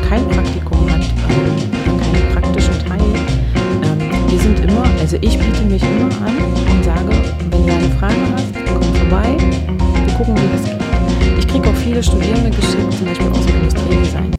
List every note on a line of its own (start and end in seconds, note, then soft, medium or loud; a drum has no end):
0.00 0.26 D#2 medium
0.00 kick medium
0.00 closed hi-hat soft
0.16 0.45 F#3 medium
0.16 0.24 G#3 medium
0.16 0.45 C4 medium
0.16 0.45 F4 medium
0.16 closed hi-hat soft
0.16 shekere soft
0.31 0.68 D#2 medium
0.31 0.46 F#3 medium
0.31 0.48 A#3 soft
0.31 0.48 C4 medium
0.31 0.47 F4 medium
0.31 kick medium
0.31 claves medium
0.31 shekere medium
0.45 snare soft
0.45 closed hi-hat medium
0.45 shekere medium
0.73 0.98 D#2 medium
0.73 1.01 F#3 medium
0.73 1.01 C4 medium
0.73 1.01 F4 medium
0.73 kick medium
0.73 open hi-hat medium
0.73 shekere soft
0.88 1.03 F3 medium
0.88 1.05 F4 medium
0.88 muted clean electric guitar stroke medium
0.88 kick medium
0.88 closed hi-hat soft
0.88 claves medium
0.88 shekere medium
1.01 1.26 A#1 medium
1.01 closed hi-hat medium
1.01 shekere medium
1.16 snare soft
1.16 closed hi-hat soft
1.29 1.38 C#3 medium
1.29 1.48 F#3 medium
1.29 1.58 F#3 medium
1.29 1.48 A#3 medium
1.29 1.48 C4 medium
1.29 1.58 C4 medium
1.29 1.48 F4 medium
1.29 1.58 F4 medium
1.29 snare medium
1.29 closed hi-hat soft
1.29 claves medium
1.29 shekere medium
1.45 1.70 G#2 medium
1.45 1.60 D#3 medium
1.45 snare soft
1.45 shekere soft
1.57 closed hi-hat medium
1.57 shekere medium
1.72 1.90 A#3 soft
1.72 1.90 C4 medium
1.72 1.89 F4 medium
1.72 muted fingered electric bass stroke soft
1.72 snare medium
1.72 closed hi-hat soft
1.85 2.11 A#1 medium
1.85 2.01 F3 medium
1.85 2.14 F#3 medium
1.85 2.15 C4 medium
1.85 2.14 F4 medium
1.85 kick medium
1.85 open hi-hat medium
1.85 claves medium
1.85 shekere soft
2.01 snare medium
2.01 closed hi-hat soft
2.01 shekere medium
2.13 2.53 D#2 medium
2.13 2.32 F#3 medium
2.13 2.29 F#3 medium
2.13 2.32 A#3 medium
2.13 2.32 C4 medium
2.13 2.33 F4 medium
2.13 kick medium
2.13 closed hi-hat medium
2.13 claves medium
2.13 shekere medium
2.30 kick medium
2.30 closed hi-hat soft
2.43 2.52 F3 medium
2.43 2.71 F#3 medium
2.43 2.71 C4 medium
2.43 2.71 F4 medium
2.43 closed hi-hat soft
2.43 shekere soft
2.58 2.95 D#2 medium
2.58 2.73 D#3 medium
2.58 2.75 A#3 soft
2.58 2.75 C4 medium
2.58 2.74 F4 medium
2.58 kick medium
2.58 snare soft
2.58 claves medium
2.58 shekere medium
2.71 closed hi-hat medium
2.71 shekere medium
2.86 3.01 F3 medium
2.86 closed hi-hat soft
2.99 3.24 D#2 medium
2.99 3.28 F#3 medium
2.99 3.28 C4 medium
2.99 3.28 F4 medium
2.99 kick medium
2.99 open hi-hat medium
2.99 shekere soft
3.14 3.22 D#3 medium
3.14 3.31 A#3 soft
3.14 3.31 C4 medium
3.14 3.31 F4 medium
3.14 snare soft
3.14 closed hi-hat soft
3.14 claves medium
3.14 shekere medium
3.27 3.53 A#1 medium
3.27 3.43 C3 medium
3.27 closed hi-hat medium
3.27 shekere medium
3.55 3.71 D#3 medium
3.55 3.74 F#3 medium
3.55 3.85 F#3 medium
3.55 3.74 A#3 medium
3.55 3.74 C4 medium
3.55 3.85 C4 medium
3.55 3.74 F4 medium
3.55 3.85 F4 medium
3.55 snare medium
3.55 closed hi-hat medium
3.55 claves medium
3.55 shekere medium
3.71 3.97 G#2 medium
3.71 closed hi-hat soft
3.71 shekere soft
3.84 closed hi-hat medium
3.84 shekere medium
4.00 4.17 A#3 soft
4.00 4.17 C4 soft
4.00 4.16 F4 medium
4.00 muted fingered electric bass stroke soft
4.00 closed hi-hat soft
4.10 4.39 A#1 medium
4.10 4.26 F#3 medium
4.10 4.41 F#3 medium
4.10 4.41 C4 medium
4.10 4.41 F4 medium
4.10 snare soft
4.10 closed hi-hat medium
4.10 claves medium
4.10 shekere soft
4.28 snare medium
4.28 closed hi-hat soft
4.28 shekere medium
4.39 4.80 D#2 medium
4.39 4.55 F3 medium
4.39 4.59 F#3 medium
4.39 4.59 A#3 medium
4.39 4.59 C4 medium
4.39 4.59 F4 medium
4.39 kick medium
4.39 closed hi-hat medium
4.39 claves medium
4.39 shekere medium
4.56 kick medium
4.56 closed hi-hat soft
4.68 4.98 F#3 medium
4.68 4.77 G#3 medium
4.68 4.98 C4 medium
4.68 4.98 F4 medium
4.68 snare soft
4.68 closed hi-hat soft
4.68 shekere soft
4.84 5.21 D#2 medium
4.84 5.00 F#3 medium
4.84 5.01 A#3 soft
4.84 5.01 C4 medium
4.84 5.01 F4 medium
4.84 kick medium
4.84 snare soft
4.84 claves medium
4.84 shekere medium
4.97 closed hi-hat medium
4.97 shekere medium
5.26 5.51 D#2 medium
5.26 5.55 F#3 medium
5.26 5.55 C4 medium
5.26 5.55 D#4 medium
5.26 kick medium
5.26 open hi-hat medium
5.26 shekere soft
5.40 5.56 F3 medium
5.40 5.58 A#3 soft
5.40 5.58 C4 medium
5.40 5.57 F4 medium
5.40 kick medium
5.40 closed hi-hat soft
5.40 claves medium
5.40 shekere medium
5.54 5.79 A#1 medium
5.54 closed hi-hat medium
5.54 shekere medium
5.70 closed hi-hat soft
5.81 5.90 C#3 medium
5.81 6.11 F#3 medium
5.81 6.01 F#3 medium
5.81 6.01 A#3 medium
5.81 6.11 C4 medium
5.81 6.02 C4 medium
5.81 6.11 F4 medium
5.81 6.02 F4 medium
5.81 snare medium
5.81 closed hi-hat soft
5.81 claves medium
5.81 shekere medium
5.97 6.23 G#2 medium
5.97 6.13 D#3 medium
5.97 shekere soft
6.11 closed hi-hat medium
6.11 shekere medium
6.27 6.44 A#3 soft
6.27 6.43 C4 soft
6.27 6.43 F4 medium
6.27 muted fingered electric bass stroke soft
6.27 snare medium
6.27 closed hi-hat soft
6.38 6.65 A#1 medium
6.38 6.54 F3 medium
6.38 6.68 F#3 medium
6.38 6.68 C4 medium
6.38 6.68 F4 medium
6.38 kick medium
6.38 open hi-hat medium
6.38 claves medium
6.38 shekere soft
6.55 snare medium
6.55 closed hi-hat soft
6.55 shekere medium
6.67 7.07 D#2 medium
6.67 6.82 F#3 medium
6.67 6.86 F#3 medium
6.67 6.86 A#3 medium
6.67 6.86 C4 medium
6.67 6.87 F4 medium
6.67 kick medium
6.67 snare soft
6.67 closed hi-hat medium
6.67 claves medium
6.67 shekere medium
6.83 kick medium
6.83 closed hi-hat soft
6.96 7.24 F#3 medium
6.96 7.25 C4 medium
6.96 7.25 F4 medium
6.96 muted clean electric guitar stroke medium
6.96 closed hi-hat soft
6.96 shekere soft
7.11 7.48 D#2 medium
7.11 7.27 D#3 medium
7.11 7.28 A#3 soft
7.11 7.28 C4 medium
7.11 7.28 F4 medium
7.11 kick medium
7.11 claves medium
7.11 shekere medium
7.23 closed hi-hat medium
7.23 shekere medium
7.39 7.55 F3 medium
7.39 closed hi-hat soft
7.52 7.78 D#2 medium
7.52 7.81 F#3 medium
7.52 7.81 C4 medium
7.52 7.81 F4 medium
7.52 kick medium
7.52 open hi-hat medium
7.52 shekere soft
7.68 7.76 D#3 medium
7.68 7.85 A#3 soft
7.68 7.85 C4 medium
7.68 7.85 F4 medium
7.68 closed hi-hat soft
7.68 claves medium
7.68 shekere medium
7.80 8.07 A#1 medium
7.80 7.98 C3 medium
7.80 closed hi-hat medium
7.80 shekere medium
8.09 8.26 D#3 medium
8.09 8.38 F#3 medium
8.09 8.28 F#3 medium
8.09 8.28 A#3 medium
8.09 8.38 C4 medium
8.09 8.28 C4 medium
8.09 8.38 F4 medium
8.09 8.29 F4 medium
8.09 snare medium
8.09 closed hi-hat soft
8.09 claves medium
8.09 shekere medium
8.24 8.50 G#2 medium
8.24 closed hi-hat soft
8.24 shekere soft
8.37 closed hi-hat medium
8.37 shekere medium
8.53 8.71 A#3 soft
8.53 8.71 C4 medium
8.53 8.70 F4 medium
8.53 muted fingered electric bass stroke soft
8.53 closed hi-hat soft
8.66 8.91 A#1 medium
8.66 8.95 F#3 medium
8.66 8.83 F#3 medium
8.66 8.95 C4 medium
8.66 8.95 F4 medium
8.66 closed hi-hat soft
8.66 claves medium
8.66 shekere soft
8.81 snare medium
8.81 closed hi-hat soft
8.81 shekere medium
8.94 9.33 D#2 medium
8.94 9.11 F3 medium
8.94 9.13 F#3 medium
8.94 9.14 A#3 medium
8.94 9.14 C4 medium
8.94 9.14 F4 medium
8.94 kick medium
8.94 closed hi-hat medium
8.94 claves medium
8.94 shekere medium
9.10 kick medium
9.10 closed hi-hat soft
9.23 9.52 F#3 medium
9.23 9.32 G#3 medium
9.23 9.52 C4 medium
9.23 9.52 F4 medium
9.23 closed hi-hat soft
9.23 shekere soft
9.38 9.75 D#2 medium
9.38 9.55 F#3 medium
9.38 9.55 A#3 soft
9.38 9.55 C4 medium
9.38 9.55 F4 medium
9.38 kick medium
9.38 claves medium
9.38 shekere medium
9.52 closed hi-hat medium
9.52 shekere medium
9.69 9.83 F#3 medium
9.79 10.05 D#2 medium
9.79 10.08 F#3 medium
9.79 10.08 C4 medium
9.79 10.09 F4 medium
9.79 9.94 A#5 medium
9.79 kick medium
9.79 open hi-hat medium
9.79 shekere soft
9.94 10.11 F3 medium
9.94 10.12 A#3 soft
9.94 10.11 C4 medium
9.94 10.11 F4 medium
9.94 10.07 G#5 medium
9.94 kick medium
9.94 closed hi-hat soft
9.94 claves medium
9.94 shekere medium
10.07 10.33 A#1 medium
10.07 10.35 F#5 medium
10.07 closed hi-hat medium
10.07 shekere medium
10.24 closed hi-hat soft
10.35 10.45 C#3 medium
10.35 10.64 F#3 medium
10.35 10.55 F#3 medium
10.35 10.55 A#3 medium
10.35 10.64 C4 medium
10.35 10.55 C4 medium
10.35 10.65 F4 medium
10.35 10.55 F4 medium
10.35 10.62 F5 medium
10.35 snare medium
10.35 closed hi-hat medium
10.35 claves medium
10.35 shekere medium
10.52 10.77 G#2 medium
10.52 muted clean electric guitar stroke medium
10.52 shekere soft
10.64 10.91 D#5 medium
10.64 closed hi-hat medium
10.64 shekere medium
10.80 10.97 A#3 soft
10.80 10.97 C4 soft
10.80 10.96 F4 medium
10.80 muted fingered electric bass stroke soft
10.80 snare medium
10.80 closed hi-hat soft
10.92 11.18 A#1 medium
10.92 11.09 F3 medium
10.92 11.21 F#3 medium
10.92 11.21 C4 medium
10.92 11.21 F4 medium
10.92 11.19 F5 medium
10.92 kick medium
10.92 open hi-hat medium
10.92 claves medium
10.92 shekere soft
11.08 snare medium
11.08 closed hi-hat soft
11.08 shekere medium
11.21 11.60 D#2 medium
11.21 11.37 F#3 medium
11.21 11.39 F#3 medium
11.21 11.40 A#3 medium
11.21 11.40 C4 medium
11.21 11.40 F4 medium
11.21 kick medium
11.21 closed hi-hat medium
11.21 claves medium
11.21 shekere medium
11.36 kick medium
11.36 closed hi-hat soft
11.49 11.58 F3 medium
11.49 11.78 F#3 medium
11.49 11.78 C4 medium
11.49 11.78 F4 medium
11.49 closed hi-hat soft
11.49 shekere soft
11.65 12.01 D#2 medium
11.65 11.80 D#3 medium
11.65 11.82 A#3 soft
11.65 11.81 C4 medium
11.65 11.81 F4 medium
11.65 kick medium
11.65 claves medium
11.65 shekere medium
11.79 closed hi-hat medium
11.79 shekere medium
11.93 12.08 F3 medium
11.93 closed hi-hat soft
12.06 12.31 D#2 medium
12.06 12.35 F#3 medium
12.06 12.35 C4 medium
12.06 12.35 F4 medium
12.06 kick medium
12.06 open hi-hat medium
12.06 shekere soft
12.21 12.28 D#3 medium
12.21 12.38 A#3 soft
12.21 12.38 C4 soft
12.21 12.38 F4 medium
12.21 closed hi-hat soft
12.21 claves medium
12.21 shekere medium
12.33 12.60 A#1 medium
12.33 12.49 C3 medium
12.33 closed hi-hat medium
12.33 shekere medium
12.51 snare soft
12.62 12.77 D#3 medium
12.62 12.81 F#3 medium
12.62 12.92 F#3 medium
12.62 12.81 A#3 medium
12.62 12.91 C4 medium
12.62 12.81 C4 medium
12.62 12.81 F4 medium
12.62 12.92 F4 medium
12.62 snare medium
12.62 closed hi-hat medium
12.62 claves medium
12.62 shekere medium
12.79 13.04 G#2 medium
12.79 closed hi-hat soft
12.79 shekere soft
12.91 snare soft
12.91 closed hi-hat medium
12.91 shekere medium
13.06 13.23 A#3 soft
13.06 13.23 C4 medium
13.06 13.22 F4 medium
13.06 muted fingered electric bass stroke soft
13.06 closed hi-hat soft
13.20 13.45 A#1 medium
13.20 13.48 F#3 medium
13.20 13.35 F#3 medium
13.20 13.48 C4 medium
13.20 13.48 F4 medium
13.20 closed hi-hat soft
13.20 claves medium
13.20 shekere soft
13.34 snare medium
13.34 closed hi-hat soft
13.34 shekere medium
13.47 13.86 D#2 medium
13.47 13.63 F3 medium
13.47 13.66 F#3 medium
13.47 13.66 A#3 medium
13.47 13.66 C4 medium
13.47 13.67 F4 medium
13.47 kick medium
13.47 closed hi-hat medium
13.47 claves medium
13.47 shekere medium
13.63 kick medium
13.63 closed hi-hat soft
13.75 14.05 F#3 medium
13.75 13.84 G#3 medium
13.75 14.05 C4 medium
13.75 14.05 F4 medium
13.75 snare soft
13.75 closed hi-hat soft
13.75 shekere soft
13.90 14.28 D#2 medium
13.90 14.06 F#3 medium
13.90 14.08 A#3 soft
13.90 14.08 C4 medium
13.90 14.08 F4 medium
13.90 kick medium
13.90 snare soft
13.90 claves medium
13.90 shekere medium
14.03 closed hi-hat medium
14.03 shekere medium
14.19 14.34 F#3 medium
14.33 14.36 F#3 medium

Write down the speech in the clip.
kein Praktikum hat ähm, oder keinen praktischen Teil, ähm, wir sind immer, also ich biete mich immer an und sage, wenn du eine Frage hast, komm vorbei. Wir gucken, wie das geht. Ich kriege auch viele Studierende geschickt, zum Beispiel aus dem Industriedesign,